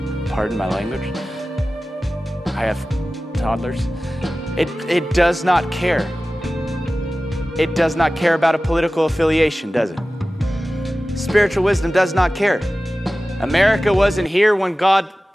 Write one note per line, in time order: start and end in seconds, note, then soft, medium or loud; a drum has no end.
0.00 0.42 C2 medium
0.00 2.85 D#3 loud
0.00 2.86 C4 medium
0.00 2.86 D4 medium
0.00 0.27 A#4 medium
0.00 2.87 A#4 loud
0.00 3.31 C5 medium
0.00 1.57 A#5 medium
0.00 6.84 D6 medium
0.06 closed hi-hat soft
0.26 0.69 C5 medium
0.26 kick medium
0.26 closed hi-hat medium
0.49 0.84 A#1 medium
0.49 closed hi-hat medium
0.70 2.43 D5 medium
0.70 snare loud
0.70 closed hi-hat medium
0.94 1.10 C2 medium
0.94 closed hi-hat soft
1.14 snare medium
1.14 closed hi-hat medium
1.39 closed hi-hat medium
1.58 6.84 A5 medium
1.58 kick loud
1.58 closed hi-hat medium
1.81 closed hi-hat soft
2.02 2.38 G1 medium
2.02 kick medium
2.02 closed hi-hat medium
2.26 closed hi-hat medium
2.46 2.82 C2 medium
2.46 snare loud
2.46 closed hi-hat medium
2.71 closed hi-hat soft
2.90 3.09 G1 medium
2.90 3.30 D#3 loud
2.90 3.30 C4 medium
2.90 3.30 D4 medium
2.90 3.30 A#4 loud
2.90 kick medium
2.90 closed hi-hat loud
3.14 closed hi-hat medium
3.34 3.94 A#1 medium
3.34 6.38 D3 loud
3.34 6.39 A#3 medium
3.34 6.39 C4 medium
3.34 9.49 C5 medium
3.34 6.40 C5 loud
3.34 kick loud
3.34 closed hi-hat medium
3.58 closed hi-hat soft
3.79 kick medium
3.79 closed hi-hat medium
4.02 4.37 F1 medium
4.02 closed hi-hat medium
4.23 4.64 A#4 medium
4.23 snare loud
4.23 closed hi-hat medium
4.46 4.63 A#1 loud
4.46 closed hi-hat soft
4.67 5.98 A4 loud
4.67 closed hi-hat medium
4.91 closed hi-hat medium
5.11 6.86 C6 medium
5.11 kick loud
5.11 closed hi-hat medium
5.35 closed hi-hat soft
5.55 6.37 A#1 medium
5.55 closed hi-hat medium
5.79 closed hi-hat medium
5.98 6.11 C5 loud
5.98 snare loud
5.98 closed hi-hat medium
6.24 closed hi-hat soft
6.43 6.62 F1 medium
6.43 6.83 D3 loud
6.43 6.83 A#3 medium
6.43 6.83 C4 medium
6.43 6.83 A4 loud
6.43 6.86 C5 loud
6.43 closed hi-hat loud
6.67 6.83 A#1 medium
6.67 closed hi-hat medium
6.86 7.47 C2 medium
6.86 9.52 D#3 loud
6.86 9.53 C4 medium
6.86 9.53 D4 medium
6.86 9.48 A#4 medium
6.86 9.53 A#4 loud
6.86 8.63 A#5 medium
6.86 9.50 D6 medium
6.86 kick loud
6.86 closed hi-hat medium
7.11 closed hi-hat soft
7.31 kick medium
7.31 closed hi-hat medium
7.55 7.89 A#1 medium
7.55 closed hi-hat medium
7.76 snare loud
7.76 closed hi-hat medium
7.99 8.16 C2 medium
7.99 closed hi-hat soft
8.21 snare medium
8.21 closed hi-hat loud
8.44 closed hi-hat medium
8.64 9.51 C6 medium
8.64 kick loud
8.64 closed hi-hat medium
8.87 closed hi-hat soft
9.08 9.44 G1 medium
9.08 kick medium
9.08 closed hi-hat loud
9.32 closed hi-hat medium
9.76 high tom medium
9.97 mid tom medium
10.21 mid tom medium
10.39 11.00 A#1 medium
10.39 13.44 D3 medium
10.39 13.44 A#3 medium
10.39 13.45 C4 medium
10.39 13.45 C5 loud
10.39 kick loud
10.39 closed hi-hat medium
10.39 crash loud
10.65 closed hi-hat soft
10.85 closed hi-hat medium
11.09 11.43 F1 medium
11.09 closed hi-hat medium
11.29 11.41 A4 medium
11.29 snare loud
11.29 closed hi-hat medium
11.53 11.69 A#1 loud
11.53 closed hi-hat soft
11.73 12.61 A#4 medium
11.73 kick loud
11.73 closed hi-hat loud
11.97 closed hi-hat medium
12.17 kick loud
12.17 closed hi-hat medium
12.41 closed hi-hat soft
12.61 13.43 A#1 medium
12.61 13.90 C5 loud
12.61 kick medium
12.61 closed hi-hat loud
12.85 closed hi-hat medium
13.06 snare loud
13.06 closed hi-hat medium
13.29 closed hi-hat soft
13.49 13.68 F1 medium
13.49 13.88 D3 loud
13.49 13.89 A#3 medium
13.49 13.89 C4 medium
13.49 13.89 A4 loud
13.49 closed hi-hat loud
13.73 13.89 A#1 medium
13.73 closed hi-hat medium
13.93 14.26 C2 medium
13.93 14.26 D#3 loud
13.93 14.26 C4 medium
13.93 14.26 D4 medium
13.93 14.26 A#4 loud
13.93 14.26 D5 loud
13.93 kick loud
13.93 closed hi-hat medium
14.17 closed hi-hat soft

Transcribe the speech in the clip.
pardon my language. I have toddlers. It, it does not care. It does not care about a political affiliation, does it? Spiritual wisdom does not care. America wasn't here when God